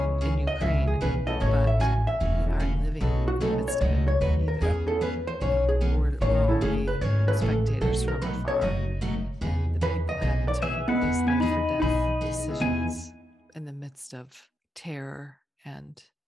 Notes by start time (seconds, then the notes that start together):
Already playing: C#2 G#3 B3 C#4 E4 G#4 C#5
0.21 C#3 E3 B3 C#4 G#4
0.47 D#5
0.60 C#2 C#3 E3 B3 C#4 G#4 E5
0.87 G#4
1.01 B1 C#3 E3 B3 C#4 G#4 B4
1.26 A3 C#4 E4 F#4 A4 D#5
1.40 A1 C#3 E3 A3 C#4 F#4 C#5
1.67 E5
1.80 C#3 E3 A3 C#4 F#4 G#5
2.07 E5
2.20 E1 C#3 E3 A3 C#4 F#4
2.46 A3 C#4 E4 F#4 A4
2.60 C#3 E3 A3 C#4 F#4
3.00 B1 B2 F#3 A3 B3 C#4 D#4 F#4 G#4 A4
3.28 F#4
3.40 B2 F#3 A3 B3 C#4 D#4 F#4 G#4 A4
3.68 C#5
3.81 C#2 B2 F#3 A3 D#4 F#4 D#5
4.08 C#5
4.21 D#2 B2 F#3 A3 D#4 F#4 B4
4.48 A#4
4.61 E2 E3 B3 C#4 G#4
4.87 B3 C#4 E4 F#4 G#4 A4
5.01 E3 B3 C#4 G#4 B4
5.27 C5
5.40 B1 E3 B3 C#4 G#4 C#5
5.69 G#4
5.81 E3 B3 C#4 G#4
6.21 A1 C#3 E3 A3 C#4 G#4 C#5
6.48 A3 C#4 E4 G#4 A4
6.61 F#1 C#3 E3 A3 C#4 G#4
6.88 B4
7.01 G#1 C#3 E3 A3 C#4 G#4 C#5
7.27 A3 C#4 E4 G#4 A4 B4
7.41 A1 C#3 E3 A3 C#4 G#4 A4
7.67 G#4
7.81 B1 B2 F#3 A3 D#4 F#4 A4
8.08 A#4
8.21 B2 F#3 A3 D#4 F#4 B4
8.47 B3 C#4 D#4 F#4 A4 C#5
8.61 F#1 B2 F#3 A3 D#4 F#4 D#5
9.01 B2 F#3 A3 D#4 F#4
9.41 E2 E3 B3 D#4 G#4
9.81 E3 B3 D#4 G#4 B4
10.09 D#5
10.22 B1 E3 B3 D#4 G#4 D#5
10.48 D5
10.62 E3 B3 D#4 G#4 B4 E5
10.88 G#3 B3 D#4 E4 G#4 B4 F#5
11.01 E2 E3 B3 D#4 G#4
11.27 B3 B4 G#5
11.40 E3 B3 D#4 G#4 D#5 B5
11.80 B1 E3 B3 D#4 G#4 D#5 B5
12.21 E3 B3 D#4 G#4
12.48 G#3 B3 D#4 E4 G#4
12.60 E2 E3 B3 D#4 E4 G#4 G#5